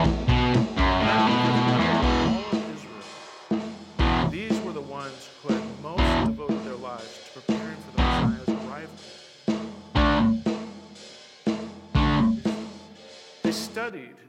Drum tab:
CC |----------------|x---------------|----------------|----------------|
RD |x-x-x-x---------|----------------|----------------|----------------|
HH |----------------|----o---o---o---|o---o---o---o---|o---o---o---o---|
SD |o---o---oooooooo|----o-------o---|----o-------o---|----o-------o---|
BD |o-o---o---------|o---------------|o---------------|o---------------|

CC |----------------|----------------|----------------|
RD |----------------|----------------|----------------|
HH |o---o---o---o---|o---o---o---o---|o---o---o---o---|
SD |----o-------o---|----o-------o---|----o-------o---|
BD |o---------------|o---------------|o---------------|